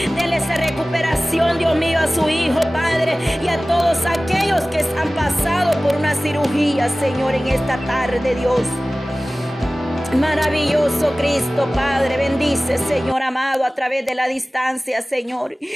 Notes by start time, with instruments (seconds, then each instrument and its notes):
Already playing: upright piano E4 G4 C5 D5, tonewheel organ C5 E5 D6
0.04 tine electric piano C2, twelve-string acoustic guitar C3 E3 G3 D4 G4, overdriven electric guitar E4, snare, ride, tambourine
0.08 overdriven electric guitar C3
0.39 twelve-string acoustic guitar E3 G3 D4 G4, overdriven electric guitar E4, upright piano G5, ride
0.57 twelve-string acoustic guitar G3 D4 G4
0.61 tambourine
0.76 tine electric piano B2, overdriven electric guitar G3 E4 G4, upright piano D5, ride
0.93 twelve-string acoustic guitar G3 D4 G4, tambourine
1.10 twelve-string acoustic guitar E2 B2 E3 G3 B3 G4, tine electric piano E2, upright piano E4 G4 B4, overdriven electric guitar E4, tonewheel organ G4 B5, kick, ride, tambourine
1.14 electric slide guitar D5, upright piano E5
1.33 electric slide guitar A4
1.46 twelve-string acoustic guitar E3 G3 B3 G4, ride, tambourine
1.51 electric slide guitar G4
1.64 twelve-string acoustic guitar E3 G3 B3 G4
1.68 electric slide guitar B4, tambourine
1.84 electric slide guitar D5, ride
2.00 twelve-string acoustic guitar E3 G3 B3 G4, electric slide guitar A4
2.18 twelve-string acoustic guitar E2 B2 E3 G3 B3 G4, tine electric piano E2, overdriven electric guitar E4, electric slide guitar G4, snare, ride, tambourine
2.38 electric slide guitar B4
2.53 twelve-string acoustic guitar E3 G3 B3 G4, overdriven electric guitar E4, electric slide guitar D5, ride
2.71 twelve-string acoustic guitar E3 G3 B3 G4, tambourine
2.75 electric slide guitar A4
2.89 tine electric piano B2, overdriven electric guitar E3 G3 E4 G4, electric slide guitar G4, ride
3.07 twelve-string acoustic guitar E3 G3 B3 G4, electric slide guitar B4
3.26 twelve-string acoustic guitar E2 B2 E3 G3 B3 G4, tine electric piano E2, upright piano E4 G4 B4 E5, overdriven electric guitar E4, tonewheel organ D5, electric slide guitar D5, kick, ride, tambourine
3.45 electric slide guitar A4
3.62 twelve-string acoustic guitar E3 G3 B3 G4, electric slide guitar G4, ride, tambourine
3.79 twelve-string acoustic guitar E3 G3 B3 G4, electric slide guitar B4, tambourine
3.98 electric slide guitar B4, ride
4.14 twelve-string acoustic guitar E3 G3 B3 G4
4.32 twelve-string acoustic guitar E2 B2 E3 G3 B3 G4, tine electric piano E2, overdriven electric guitar E4, snare, ride, tambourine
4.51 tambourine
4.67 twelve-string acoustic guitar E3 G3 B3 G4, overdriven electric guitar E4, ride
4.85 twelve-string acoustic guitar E3 G3 B3 G4, tambourine
5.02 tine electric piano F#2, overdriven electric guitar E3 G3 E4 G4, snare, tambourine
5.21 twelve-string acoustic guitar E3 G3 B3 G4, floor tom
5.38 overdriven electric guitar G2 D3 G4, tine electric piano G2, twelve-string acoustic guitar G3 B3 D4 A4, upright piano G4 A4 B4 D5, tonewheel organ A4 G5, kick, ride, tambourine, crash
5.72 twelve-string acoustic guitar G3 B3 D4 A4, ride, tambourine
5.91 twelve-string acoustic guitar B3 D4 A4, tambourine
6.09 ride
6.26 twelve-string acoustic guitar B3 D4 A4
6.42 tine electric piano G2, overdriven electric guitar G2 D3 G4, twelve-string acoustic guitar G3 B3 D4 A4, snare, ride, tambourine
6.78 twelve-string acoustic guitar G3 B3 D4 A4, ride
6.82 overdriven electric guitar G4
6.96 twelve-string acoustic guitar B3 D4 A4, tambourine
7.14 tine electric piano D2, overdriven electric guitar G3 B3 D4 G4, ride
7.31 twelve-string acoustic guitar B3 D4 A4, tambourine
7.49 tine electric piano C2, twelve-string acoustic guitar C3 E3 G3 D4 E4, overdriven electric guitar C4 G4, upright piano E4 G4 C5 D5, tonewheel organ C5 E5 D6, kick, ride, tambourine
7.84 twelve-string acoustic guitar E3 G3 D4 E4, ride, tambourine
8.02 twelve-string acoustic guitar G3 D4 E4, tambourine
8.21 ride
8.38 twelve-string acoustic guitar G3 D4 E4
8.55 tine electric piano C2, twelve-string acoustic guitar C3 E3 G3 D4 E4, overdriven electric guitar C4 G4, snare, ride, tambourine
8.90 twelve-string acoustic guitar E3 G3 D4 E4, overdriven electric guitar C4 G4, ride
9.08 twelve-string acoustic guitar G3 D4 E4, tambourine
9.27 tine electric piano B2, overdriven electric guitar G3 C4 G4, ride
9.42 twelve-string acoustic guitar G3 D4 E4, tambourine
9.60 twelve-string acoustic guitar E2 B2 E3 G3 B3 E4, tine electric piano E2, electric slide guitar D4, upright piano E4 G4 B4, tonewheel organ B4 G5 E6, kick, ride, tambourine
9.64 overdriven electric guitar G4, upright piano E5
9.95 twelve-string acoustic guitar E3 G3 B3 E4, electric slide guitar E4, ride
10.14 twelve-string acoustic guitar E3 G3 B3 E4, tambourine
10.33 electric slide guitar G4, ride
10.48 twelve-string acoustic guitar E3 G3 B3 E4
10.66 twelve-string acoustic guitar E2 B2 E3 G3 B3 E4, tine electric piano E2, overdriven electric guitar G4, electric slide guitar A4, snare, ride, tambourine
10.71 overdriven electric guitar E2
11.01 twelve-string acoustic guitar E3 G3 B3 E4, ride
11.07 overdriven electric guitar G4
11.19 twelve-string acoustic guitar E3 G3 B3 E4, tambourine
11.39 tine electric piano B2, overdriven electric guitar E3 G3 B3 G4, ride
11.54 twelve-string acoustic guitar E3 G3 B3 E4, tambourine
11.72 twelve-string acoustic guitar E2 B2 E3 G3 B3 E4, tine electric piano E2, upright piano E4 G4 B4 E5, kick, ride, tambourine
11.76 overdriven electric guitar G4
11.94 tambourine
12.09 twelve-string acoustic guitar E3 G3 B3 E4, ride, tambourine
12.26 twelve-string acoustic guitar E3 G3 B3 E4, tambourine
12.45 ride
12.61 twelve-string acoustic guitar E3 G3 B3 E4, tambourine
12.79 tine electric piano E2, twelve-string acoustic guitar E2 B2 E3 G3 B3 E4, overdriven electric guitar G4, electric slide guitar G4, snare, tambourine
12.99 tambourine